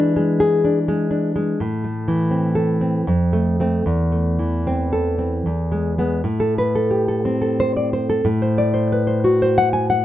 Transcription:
Already playing: E3 G#3 D4
0.16 G#3
0.40 G#4
0.65 D4
0.88 G#3
1.11 D4
1.36 G#3
1.60 A2
1.84 A3
2.08 E3
2.31 C4
2.55 A4
2.81 C4
3.07 F2
3.33 A3
3.60 A3 C4
3.86 E2
4.12 A3
4.39 E3
4.67 C4
4.93 A4
5.19 C4
5.46 E2
5.72 G#3
5.98 G#3 B3
6.24 A2
6.40 A4
6.58 B4
6.75 A4
6.91 G4
7.08 A4
7.25 C4
7.42 A4
7.60 C5
7.77 D5
7.93 C5
8.10 A4
8.25 A2
8.42 C5
8.58 D5
8.74 C5
8.92 B4
9.07 C5
9.24 F#4
9.42 C5
9.58 F#5
9.73 G#5
9.90 F#5

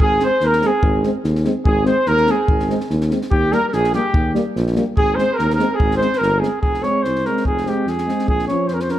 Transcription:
0.00 G#1 G#4, kick
0.20 G#3 C4 C5, snare
0.25 C5
0.41 D#2 A#4, snare
0.47 A#4
0.53 snare
0.62 G#3 C4, snare
0.66 G#4
0.82 G#1, kick
1.04 G#3 C4, snare
1.24 D#2, snare
1.35 snare
1.45 G#3 C4, snare
1.65 G#1 G#4, kick
1.86 G#3 C4 C5, snare
2.06 D#2 A#4, snare
2.17 snare
2.27 G#3 C4 G#4, snare
2.48 G#1, kick
2.60 snare
2.69 G#3 C4, snare
2.80 snare
2.90 D#2, snare
3.01 snare
3.11 G#3 C4, snare
3.22 snare
3.31 D#2 G4, kick
3.52 G3 A#3 A#4, snare
3.68 A#4
3.73 A#1 G#4, snare
3.84 snare
3.93 G3 A#3 G4, snare
4.13 D#2, kick
4.34 G3 A#3, snare
4.56 A#1, snare
4.67 snare
4.75 G3 A#3, snare
4.97 G#1 G#4, kick
5.15 G#3 C4 C5, snare
5.33 A#4
5.39 D#2, snare
5.50 A#4, snare
5.55 G#3 A#4, snare
5.60 C4
5.74 G#4
5.80 G#1, kick
5.91 snare
5.97 G#3 C5
6.01 C4, snare
6.13 A#4, snare
6.18 G1 A#4
6.23 snare
6.39 G#3 C4 G#4
6.43 snare
6.61 F1 G#4, kick
6.74 snare
6.82 G#3 C4 C#5, snare
7.03 C2 C5, snare
7.16 snare
7.24 G#3 C4 A#4, snare
7.37 snare
7.45 F1 G#4, kick
7.58 snare
7.65 G#3 C4 G4, snare
7.86 F2 G#4, snare
7.98 snare
8.06 G#3 C4, snare
8.19 snare
8.28 A#1 G#4, kick
8.39 snare
8.48 F3 C#4 C#5, snare
8.67 F2 C5, snare
8.74 A#4
8.80 C5, snare
8.89 F3 C#4 A#4, snare

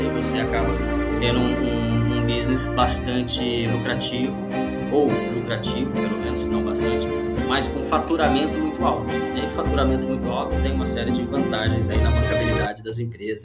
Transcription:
Already playing: D#2 A#3 C4 D#4 G4 A#4 D5
0.22 A#3 G4 D#5
0.50 A#1 A#2 D4 F4 A#4 D5
0.79 F4 D5
1.08 A3 D4 A4 A#4
1.36 F4 D5
1.65 D4 A#4
1.94 F4 D5
2.22 D4 A#4
2.50 F4 D5
2.78 C2 G3 C4 D#4 G4 C5 D#5, taiko
3.36 C2 C4 G4 A#4 D#5
3.65 C2 C4 G4 D#5
3.93 C2 C4 G4 D#5
4.22 C2 C4 G4 D#5
4.50 C2 C4 G4 D#5
4.80 C2 C4 G4 D#5
5.08 D2 A3 D4 F4 D5
5.65 D2 A3 F4 A4 D5
5.94 D2 A3 F4 D5
6.23 D2 A3 F4 D5
6.51 D2 A3 F4 D5
6.79 D2 A3 F4 D5
7.08 D2 A3 F4 D5
7.36 D#2 G3 C4 D#4 G4 C5, taiko
7.65 A#4
7.93 D#2 C4 G4 C5
8.22 D#2 C4 G4 C5
8.51 D#2 C4 G4 C5
8.79 D#2 C4 G4 C5
9.08 D#2 C4 G4 C5
9.36 D#2 C4 G4 A4 C5
9.65 F2 C4 F4 G4 C5, taiko
10.23 F2 A#3 C4 G4 C5
10.51 F2 C4 G4 C5, taiko
10.79 F2 A3 C4 G4 A4 C5
11.08 F2 C4 G4 C5, taiko high
11.37 F2 C4 G4 C5, taiko high
11.65 F2 C4 G4 C5, taiko low
11.94 C2 G3 C4 D#4 G4 C5 D#5, taiko
12.23 D#4 G4
12.51 C2 D#4 G4 A#4

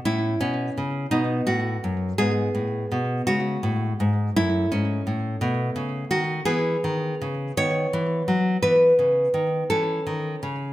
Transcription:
0.05 A2 C#4 E4
0.41 B2 C#4
0.78 C#3
1.11 B2 B3 D#4
1.47 A2 F#4
1.84 F#2
2.18 G#2 B3 G#4
2.55 A2
2.92 B2
3.27 C#3 G#3 F#4
3.63 A2
4.00 G#2
4.36 F#2 A3 E4
4.72 G#2 C#4
5.07 A2
5.41 B2 A3
5.76 C#3
6.11 D#3 F#4
6.45 E3 B3 G#4
6.84 D#3
7.21 C#3
7.57 D#3 B3 C#5
7.93 E3
8.28 F#3
8.62 E3 B3 B4
8.99 C#3
9.34 D#3
9.70 E3 C#4 A4
10.07 D#3
10.43 C#3

